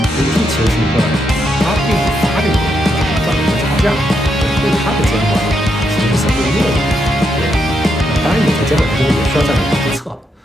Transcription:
<<
  \new Staff \with { instrumentName = "Overdriven electric guitar" } { \time 4/4 \key des \lydian \tempo 4 = 192 r1 | <c' c''>8 <des' des''>8 <ees' ees''>8 <f' f''>2 <g' g''>8~ | <g' g''>4. <ees' ees''>2 r8 | <c' c''>8 <des' des''>8 <ees' ees''>8 <des' des''>2~ <des' des''>8 |
<f' f''>4. <ees' ees''>2 r8 | <c' c''>8 <des' des''>8 <ees' ees''>8 <f' f''>2~ <f' f''>8 | <g' g''>4 <f' f''>8 <ees' ees''>2 r8 | <c' c''>8 <des' des''>4~ <des' des''>16 <ees' ees''>8. <f' f''>8 <ees' ees''>8 <des' des''>8 | }
  \new Staff \with { instrumentName = "Distorted electric guitar" } { \clef bass \time 4/4 \key des \lydian <ees bes ees'>4 <ees bes ees'>8 <ees bes ees'>8 <ees bes ees'>4 <ees bes ees'>8 <ees bes ees'>8 | <des aes des'>8 <des aes des'>8 <des aes des'>8 <des aes des'>8 <des aes des'>8 <des aes des'>8 <des aes des'>8 <ees bes ees'>8 | <ees bes ees'>8 <ees bes ees'>8 <ees bes ees'>8 <ees bes ees'>8 <ees bes ees'>8 <ees bes ees'>8 <ees bes ees'>8 <des aes des'>8 | <des aes des'>8 <des aes des'>8 <des aes des'>8 <des aes des'>8 <des aes des'>8 <des aes des'>8 <des aes des'>8 <des aes des'>8 |
<aes, ees aes>8 <aes, ees aes>8 <aes, ees aes>8 <aes, ees aes>8 <aes, ees aes>8 <aes, ees aes>8 <aes, ees aes>8 <aes, ees aes>8 | <des aes des'>8 <des aes des'>8 <des aes des'>8 <des aes des'>8 <des aes des'>8 <des aes des'>8 <des aes des'>8 <ees bes ees'>8 | <ees bes ees'>8 <ees bes ees'>8 <ees bes ees'>8 <ees bes ees'>8 <ees bes ees'>8 <ees bes ees'>8 <ees bes ees'>8 <des aes des'>8 | <des aes des'>8 <des aes des'>8 <des aes des'>8 <des aes des'>8 <des aes des'>8 <des aes des'>8 <des aes des'>8 <des aes des'>8 | }
  \new Staff \with { instrumentName = "Picked electric bass" } { \clef bass \time 4/4 \key des \lydian ees,8 ees,8 ees,8 ees,8 bes,8 ees,8 ees,8 c,8 | des,8 des,8 des,8 des,8 des,8 des,8 des,8 ees,8 | ees,8 ees,8 ees,8 ees,8 ees,8 ees,8 c,8 des,8 | des,8 des,8 des,8 des,8 des,8 des,8 des,8 des,8 |
aes,,8 aes,,8 aes,,8 aes,,8 aes,,8 aes,,8 aes,,8 ees,8 | des,8 des,8 des,8 des,8 des,8 des,8 des,8 ees,8 | ees,8 ees,8 ees,8 ees,8 ees,8 ees,8 ees,8 des,8 | des,8 des,8 des,8 des,8 des,8 des,8 des,8 bes,,8 | }
  \new DrumStaff \with { instrumentName = "Drums" } \drummode { \time 4/4 <cymc bd>8 <cymc bd>8 <cymc sn>8 cymc8 <bd sn>4 sn8 sn8 | <cymc bd>4 <hho sn>8 bd8 <hho bd>8 bd8 <hho sn>4 | <hho bd>4 <hho sn>8 bd8 <hho bd>8 bd8 <hho sn>4 | <hho bd>4 <hho sn>8 bd8 <hho bd>8 bd8 <hho sn>4 |
<hho bd>4 <hho sn>8 bd8 <hho bd>8 bd8 sn8 sn8 | <cymc hho bd>4 <hho sn>8 bd8 <hho bd>8 bd8 <hho sn>4 | <hho bd>4 <hho sn>8 bd8 <hho bd>8 bd8 <hho sn>4 | <hho bd>4 <hho sn>8 bd8 <hho bd>8 bd8 <hho sn>4 | }
>>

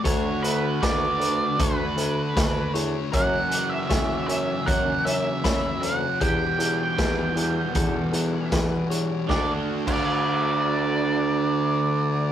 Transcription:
<<
  \new Staff \with { instrumentName = "Lead electric guitar" } { \time 4/4 \key d \major \tempo 4 = 78 cis''8 b'8 d''4 b'4. r8 | fis''8. e''8. e''8 fis''8 e''4 fis''8 | g''2. r4 | d''16 r8 d''2.~ d''16 | }
  \new Staff \with { instrumentName = "Clean electric guitar" } { \time 4/4 \key d \major a'4 b'4 a'4 b'8 cis''8 | ais'4 cis''4 ais'4 b''8 cis''8 | g'4 b'4 a'4 b'8 cis''8 | d'16 r8 d'16 r2. | }
  \new Staff \with { instrumentName = "Overdriven electric guitar" } { \time 4/4 \key d \major <d a d' fis'>1 | <fis, cis e ais cis' fis'>1 | <e, b, e g b g'>1 | <d d' fis' a'>16 r8 <d d' fis' a'>2.~ <d d' fis' a'>16 | }
  \new Staff \with { instrumentName = "Distorted electric guitar" } { \clef bass \time 4/4 \key d \major <d a d'>4 <d a d'>4 <d a d'>8 <a d'>8 <d a d'>4 | <fis, cis fis>4 <fis, cis fis>4 <fis, cis fis>8 <cis fis>8 <fis, cis fis>4 | <e, b, e>4 <e, b, e>4 <e, b, e>8 <b, e>8 <e, b, e>4 | <d a d'>16 r8 <d a d'>2.~ <d a d'>16 | }
  \new Staff \with { instrumentName = "Bassoon" } { \clef bass \time 4/4 \key d \major d,8 d,8 d,8 d,8 d,8 d,8 d,8 e,8 | fis,8 r8 e8 fis,8 fis,8 fis,8 fis,8 d,8 | e,8 e,8 e,8 e,8 e,8 e,8 e,8 e,8 | d,16 r8 d,2.~ d,16 | }
  \new DrumStaff \with { instrumentName = "Drums" } \drummode { \time 4/4 <hh bd>8 hh8 <hh bd sn>8 hh8 <hh bd>8 hh8 <hh bd sn>8 hh8 | <hh bd>8 hh8 <hh bd sn>8 hh8 <hh bd>8 hh8 <hh bd sn>8 hh8 | <hh bd>8 hh8 <hh bd sn>8 hh8 <hh bd>8 hh8 <hh bd sn>8 hh8 | <bd sn>8. <cymc bd>16 r4 r4 r4 | }
>>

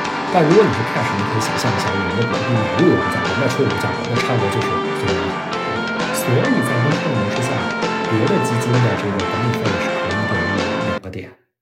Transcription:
<<
  \new Staff \with { instrumentName = "Lead electric guitar" } { \time 4/4 \key g \minor \tempo 4 = 131 r1 | bes'8 bes'8 c''4 d''8 d''8 bes'4 | bes'4 g'8 g'8 g'4. r8 | a'8 bes'8 c''4 d''8 d''8 c''4 |
c''8 bes'8 a'4 a'4. r8 | a'4 c''4 d''8 d''8 c''4 | }
  \new Staff \with { instrumentName = "Clean electric guitar" } { \time 4/4 \key g \minor <g d' g' bes'>4 <g d' g' bes'>4 <g d' g' bes'>8 <d' g' bes'>8 <g d' g' bes'>8 <d' g' bes'>8 | g4 g'8 d'8 g8 d'8 bes'8 g'8 | g4 g'8 d'8 g8 d'8 bes'8 g'8 | f4 f'8 c'8 a8 c'8 a'8 f'8 |
f4 f'8 c'8 a8 c'8 c8 c'8 | f4 f'8 c'8 a8 c'8 a'8 f'8 | }
  \new Staff \with { instrumentName = "Distorted electric guitar" } { \time 4/4 \key g \minor r1 | <g bes d'>8 <g bes>8 <g bes>8 <g bes d'>8 <g bes>8 <g bes d'>8 <g bes>8 <g bes>8 | <g bes d'>8 <g bes>8 <g bes>8 <g bes d'>8 <g bes>8 <g bes d'>8 <g bes>8 <g bes>8 | <f a c'>8 <f a>8 <f a>8 <f a c'>8 <f a>8 <f a c'>8 <f a>8 <f a>8 |
<f a c'>8 <f a>8 <f a>8 <f a c'>8 <f a>8 <f a c'>8 <c g c'>8 <c g>8 | <f a c'>8 <f a>8 <f a>8 <f a c'>8 <f a>8 <f a c'>8 <f a>8 <f a>8 | }
  \new Staff \with { instrumentName = "Distorted electric guitar" } { \clef bass \time 4/4 \key g \minor <g, d g>8 <g, d g>8 <g, d g>8 <g, d g>8 <g, d g>8 <g, d g>8 <g, d g>8 <g, d g>8 | r1 | r1 | r1 |
r1 | r1 | }
  \new Staff \with { instrumentName = "Picked electric bass" } { \clef bass \time 4/4 \key g \minor g,,8 g,,8 g,,8 g,,8 d,8 d,8 g,,8 d,8 | g,,4 g,,8 g,,8 g,,8 f,8 g,,4 | g,,8 g,,8 g,,8 g,,8 g,,8 d,8 g,8 g,,8 | f,,4 f,,8 f,,8 f,,8 ees,8 f,,4 |
f,,8 f,,8 f,,8 f,,8 f,,8 c,8 c,8 g,8 | f,,4 f,,8 f,,8 f,,8 ees,8 f,,4 | }
  \new DrumStaff \with { instrumentName = "Drums" } \drummode { \time 4/4 <hho bd>8 hho8 <hho sn>8 <hho bd>8 hho8 <hho bd>8 sn16 sn16 sn16 sn16 | <hho bd>8 hho16 bd16 <hho sn>8 hho8 <hho bd>8 hho8 <hho sn>8 hho8 | <hho bd>8 hho16 bd16 <hho sn>8 hho8 <hho bd>8 hho8 <hho sn>8 hho8 | <hho bd>8 hho16 bd16 <hho sn>8 hho8 <hho bd>8 hho8 <hho sn>8 hho8 |
<hho bd>16 sn16 hho16 bd16 <hho sn>8 <hho bd>8 <hho bd>8 hho8 <hho sn>8 hho8 | <hho bd>16 sn16 hho16 bd16 <hho sn>8 hho8 <hho bd>8 hho8 <hho sn>8 hho8 | }
>>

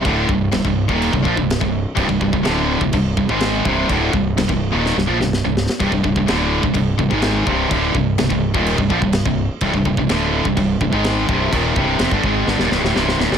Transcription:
<<
  \new Staff \with { instrumentName = "Distorted electric guitar" } { \clef bass \time 4/4 \key c \minor \tempo 4 = 126 <d, a, d>8 <c, g,>8 <c, g,>16 <c, g,>8 <ees, bes, ees>8 <c, g,>16 <bes, f>16 <c, g,>8 <c, g,>8 r16 | <c, g,>16 <c, g,>16 <c, g,>16 <c, g,>16 <d, a, d>8. <c, g,>16 <c, g,>8 <c, g,>16 <aes, ees aes>8. <c, g, c>8 | <d, a, d>8 <c, g,>8 <c, g,>16 <c, g,>8 <ees, bes, ees>8 <c, g,>16 <bes, f>16 <c, g,>8 <c, g,>8 r16 | <c, g,>16 <c, g,>16 <c, g,>16 <c, g,>16 <d, a, d>8. <c, g,>16 <c, g,>8 <c, g,>16 <aes, ees aes>8. <c, g, c>8 |
<d, a, d>8 <c, g,>8 <c, g,>16 <c, g,>8 <ees, bes, ees>8 <c, g,>16 <bes, f>16 <c, g,>8 <c, g,>8 r16 | <c, g,>16 <c, g,>16 <c, g,>16 <c, g,>16 <d, a, d>8. <c, g,>16 <c, g,>8 <c, g,>16 <aes, ees aes>8. <c, g, c>8 | <ees, bes, ees>8 <c, g, c>8 <f, c>16 <g, d>16 <aes, ees aes>8 <g, d>16 <ees, bes,>16 <c, g,>16 <d, a,>16 <c, g, c>8 <d, a,>16 <ees, bes,>16 | }
  \new Staff \with { instrumentName = "Distorted electric guitar" } { \clef bass \time 4/4 \key c \minor <d, a, d>8 <c, g,>8 <c, g,>16 <c, g,>8 <ees, bes, ees>8 <c, g,>16 <bes, f>16 <c, g,>8 <c, g,>8 r16 | <c, g,>16 <c, g,>16 <c, g,>16 <c, g,>16 <d, a, d>8. <c, g,>16 <c, g,>8 <c, g,>16 <aes, ees aes>8. <c, g, c>8 | <d, a, d>8 <c, g,>8 <c, g,>16 <c, g,>8 <ees, bes, ees>8 <c, g,>16 <bes, f>16 <c, g,>8 <c, g,>8 r16 | <c, g,>16 <c, g,>16 <c, g,>16 <c, g,>16 <d, a, d>8. <c, g,>16 <c, g,>8 <c, g,>16 <aes, ees aes>8. <c, g, c>8 |
<d, a, d>8 <c, g,>8 <c, g,>16 <c, g,>8 <ees, bes, ees>8 <c, g,>16 <bes, f>16 <c, g,>8 <c, g,>8 r16 | <c, g,>16 <c, g,>16 <c, g,>16 <c, g,>16 <d, a, d>8. <c, g,>16 <c, g,>8 <c, g,>16 <aes, ees aes>8. <c, g, c>8 | <ees, bes, ees>8 <c, g, c>8 <f, c>16 <g, d>16 <aes, ees aes>8 <g, d>16 <ees, bes,>16 <c, g,>16 <d, a,>16 <c, g, c>8 <d, a,>16 <ees, bes,>16 | }
  \new Staff \with { instrumentName = "Fingered electric bass" } { \clef bass \time 4/4 \key c \minor d,,8 c,,8 c,,16 c,,8 ees,,8 c,,16 bes,,16 c,,8 c,,8 r16 | c,,16 c,,16 c,,16 c,,16 d,,8. c,,16 c,,8 c,,16 aes,,8. c,,8 | d,,8 c,,8 c,,16 c,,8 ees,,8 c,,16 bes,,16 c,,8 c,,8 r16 | c,,16 c,,16 c,,16 c,,16 d,,8. c,,16 c,,8 c,,16 aes,,8. c,,8 |
d,,8 c,,8 c,,16 c,,8 ees,,8 c,,16 bes,,16 c,,8 c,,8 r16 | c,,16 c,,16 c,,16 c,,16 d,,8. c,,16 c,,8 c,,16 aes,,8. c,,8 | ees,,8 c,,8 f,,16 g,,16 aes,,8 g,,16 ees,,16 c,,16 d,,16 c,,8 d,,16 ees,,16 | }
  \new DrumStaff \with { instrumentName = "Drums" } \drummode { \time 4/4 <cymc bd>8 bd8 <cymc sn>16 bd8 bd16 cymc16 bd16 bd16 bd16 <cymc sn>16 bd8. | <cymc bd>16 bd16 bd16 bd16 <cymc sn>8. bd16 <cymc bd>8 bd16 bd16 <cymc sn>8 bd8 | <cymc bd>8 bd8 <cymc sn>16 bd8. sn16 sn8 sn16 sn8 sn16 sn16 | <cymc bd>16 bd16 bd16 bd16 <cymc sn>8. bd16 <cymc bd>8 bd16 bd16 <cymc sn>8 bd8 |
<cymc bd>8 bd8 <cymc sn>16 bd8 bd16 cymc16 bd16 bd16 bd16 <cymc sn>16 bd8. | <cymc bd>16 bd16 bd16 bd16 <cymc sn>8. bd16 <cymc bd>8 bd16 bd16 <cymc sn>8 bd8 | <cymc bd>8 bd8 <cymc sn>16 bd16 bd8 sn16 sn16 sn16 sn16 sn16 sn16 sn16 sn16 | }
>>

